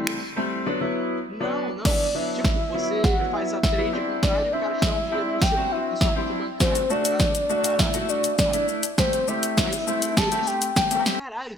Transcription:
Already playing: G3 A3 C4 E4
0.07 finger snap
0.36 G3 A3 C4
0.66 F#3 B3 D4
0.81 F#3 B3 E4
1.40 F#3 B3 D4
1.85 F#3 B3 E4 D5, kick, snare, crash
2.14 F#3 B3 D4 E5
2.44 kick, snare
2.74 F#3 B3 E4
3.04 F#5, kick, snare
3.19 F#3 B3 E4
3.34 E5
3.63 E5, kick, snare
3.78 F#3 B3 E4
3.93 C4 D4 E4
4.23 D5, kick, snare
4.52 C4 D4 E4 E5
4.82 kick, snare
5.12 C4 D4 E4
5.42 G5, kick, snare
5.56 C4 D4 F#4
5.72 E5
6.01 E5, kick, snare
6.16 C4 D4 E4
6.60 A3 D4 F#4 C5, kick, snare, shaker
6.75 closed hi-hat, shaker
6.90 A3 D4 F#4 D5, shaker
7.05 closed hi-hat, shaker
7.20 kick, snare, shaker
7.35 closed hi-hat, shaker
7.49 A3 D4 F#4, shaker
7.64 closed hi-hat, shaker
7.79 E5, kick, snare, shaker
7.94 A3 D4 F#4, closed hi-hat, shaker
8.09 D5, shaker
8.24 closed hi-hat, shaker
8.39 D5, kick, snare, shaker
8.53 A3 D4 E4, closed hi-hat, shaker
8.68 shaker
8.83 closed hi-hat, shaker
8.98 A3 C4 G4 C5, kick, snare, shaker
9.13 closed hi-hat, shaker
9.27 A3 C4 G4 E5, shaker
9.43 closed hi-hat, shaker
9.58 kick, snare, shaker
9.73 closed hi-hat, shaker
9.87 A3 C4 E4, shaker
10.02 closed hi-hat, shaker
10.17 A5, kick, snare, shaker
10.31 A3 C4 G4, closed hi-hat, shaker
10.47 G5, shaker
10.62 closed hi-hat, shaker
10.76 G5, kick, snare, shaker
10.90 A3 C4 G4, closed hi-hat, shaker
11.06 snare, shaker

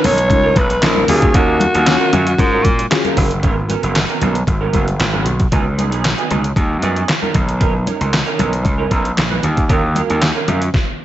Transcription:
0.03 B1 F3 C#4 D#4 A#4 C#5, open hi-hat, muted conga, high conga, low conga
0.17 muted clean electric guitar stroke, closed hi-hat
0.30 C#2 C#4 D#4 F4 A#4, muted clean electric guitar stroke, kick, closed hi-hat, muted conga, high conga
0.43 F3 C#4 D#4 A#4
0.56 B1 B4, muted clean electric guitar stroke, kick, closed hi-hat, high conga
0.70 muted clean electric guitar stroke, closed hi-hat
0.82 A#1 C#4 D#4 F4 A#4, muted clean electric guitar stroke, snare, clap, closed hi-hat, muted conga
0.96 muted clean electric guitar stroke, high conga
1.08 D#2 F#3 C#4 F4 F#4 G#4 A#4 F5, open hi-hat, muted conga, high conga, low conga
1.22 F#3 C#4 F4 C#5, kick, closed hi-hat
1.34 D#2 F#3 C#4 F4 F#4 A#4, kick, closed hi-hat, muted conga
1.60 muted clean electric guitar stroke, closed hi-hat, muted conga, high conga
1.74 D#2 F#3 C#4 F4 C#5, closed hi-hat
1.86 C#4 F4 F#4 C#5, muted clean electric guitar stroke, snare, clap, closed hi-hat
2.00 F#3 C#4 F4 A#4
2.12 F#2 F#3 C#4 F4 A#4, closed hi-hat, muted conga, high conga, low conga
2.26 muted clean electric guitar stroke, closed hi-hat
2.38 G#2 C#4 F4 F#4 A#4, muted clean electric guitar stroke, kick, closed hi-hat, high conga
2.52 F#3 C#4 F4 A#4
2.65 A#2, muted clean electric guitar stroke, kick, closed hi-hat, muted conga, high conga
2.78 muted clean electric guitar stroke, closed hi-hat
2.90 C#4 F4 F#4 G#4, muted clean electric guitar stroke, snare, clap, closed hi-hat
3.04 F#3 C#4 F4 A#4, closed hi-hat, high conga
3.17 F#1 F#3 C#4 F4 A#4, kick, open hi-hat, muted conga, low conga
3.31 muted clean electric guitar stroke, closed hi-hat
3.42 G#1 B3 C#4 F#4 A#4, kick, closed hi-hat, muted conga, low conga
3.57 muted clean electric guitar stroke
3.69 B3 C#4 F#4 A#4, closed hi-hat, high conga
3.83 F#1 B3 C#4 F#4 A#4, closed hi-hat
3.95 muted clean electric guitar stroke, snare, clap, closed hi-hat, muted conga
4.09 B3 C#4 F#4 A#4, closed hi-hat
4.21 B1 B3 C#4 F#4 A#4, closed hi-hat, muted conga, high conga, low conga
4.35 muted clean electric guitar stroke, closed hi-hat
4.47 G#1, muted clean electric guitar stroke, kick, closed hi-hat, high conga
4.61 B3 C#4 F#4 A#4
4.73 F#1 B3 C#4 F#4 A#4, kick, closed hi-hat, muted conga, high conga
4.87 muted clean electric guitar stroke, closed hi-hat
4.99 G#1, muted clean electric guitar stroke, snare, clap, closed hi-hat, muted conga
5.13 B3 C#4 F#4 B4, high conga
5.26 B1, muted clean electric guitar stroke, closed hi-hat, low conga
5.40 muted clean electric guitar stroke, kick, closed hi-hat
5.52 C#2 F#3 B3 D#4 G#4, kick, closed hi-hat, muted conga, low conga
5.66 muted clean electric guitar stroke
5.78 F#3 B3 D#4 G#4, closed hi-hat, high conga
5.92 B1 F#3 B3 D#4 G#4, closed hi-hat
6.04 muted clean electric guitar stroke, snare, clap, closed hi-hat, muted conga
6.18 F#3 B3 D#4 G#4, closed hi-hat
6.30 C#2 F#3 B3 D#4 G#4, closed hi-hat, high conga, low conga
6.44 muted clean electric guitar stroke, closed hi-hat
6.56 D#2, muted clean electric guitar stroke, kick, closed hi-hat, muted conga, high conga
6.70 muted clean electric guitar stroke
6.82 F#2 F#3 B3 D#4 G#4, closed hi-hat, muted conga, high conga
6.96 F#3 B3 D#4 G#4, closed hi-hat
7.08 muted clean electric guitar stroke, snare, clap, closed hi-hat
7.22 F#3 B3 D#4 A#4, high conga
7.34 B1, muted clean electric guitar stroke, kick, closed hi-hat, muted conga, low conga
7.48 muted clean electric guitar stroke, closed hi-hat
7.60 F3 C#4 D#4 A#4, kick, closed hi-hat, low conga
7.74 muted clean electric guitar stroke
7.86 F3 C#4 D#4 A#4, closed hi-hat, muted conga, high conga
8.00 C#2 F3 C#4 D#4 A#4, closed hi-hat
8.13 muted clean electric guitar stroke, snare, clap, closed hi-hat, muted conga
8.26 F3 C#4 D#4 A#4, closed hi-hat
8.38 B1 F3 C#4 D#4 A#4, closed hi-hat, muted conga, high conga, low conga
8.52 muted clean electric guitar stroke, closed hi-hat
8.65 C#2, muted clean electric guitar stroke, kick, closed hi-hat, muted conga, high conga
8.78 F3 C#4 D#4 A#4
8.90 B1 F3 C#4 D#4 A#4, kick, closed hi-hat, muted conga, high conga
9.05 muted clean electric guitar stroke, closed hi-hat
9.17 A#1, muted clean electric guitar stroke, snare, clap, closed hi-hat, muted conga
9.31 F3 C#4 D#4 B4, high conga
9.43 D#2, muted clean electric guitar stroke, closed hi-hat, low conga
9.57 muted clean electric guitar stroke, kick, closed hi-hat
9.69 D#2 F#3 C#4 F4 A#4, kick, closed hi-hat, muted conga, low conga
9.83 muted clean electric guitar stroke
9.95 F#3 C#4 F4 A#4, closed hi-hat, muted conga, high conga
10.09 D#2 F#3 C#4 F4 A#4, closed hi-hat
10.21 muted clean electric guitar stroke, snare, clap, closed hi-hat, muted conga
10.35 F#3 C#4 F4 A#4
10.47 F#2 F#3 C#4 F4 A#4, closed hi-hat, muted conga, high conga, low conga
10.61 muted clean electric guitar stroke, closed hi-hat
10.74 kick, snare

